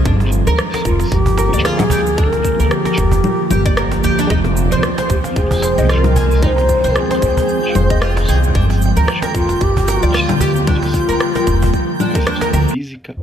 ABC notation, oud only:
X:1
M:4/4
L:1/16
Q:"Swing 16ths" 1/4=113
K:Gphr
V:1 name="Oud"
D z2 B z B4 z B d F z G z | D z2 B z B4 z G d B z G D | E z2 c z c4 z c e F z A z | E z2 c z c4 z c e F z A z |
D z2 B z B4 z B d F z G z | D z2 B z B4 z D B D B B z |]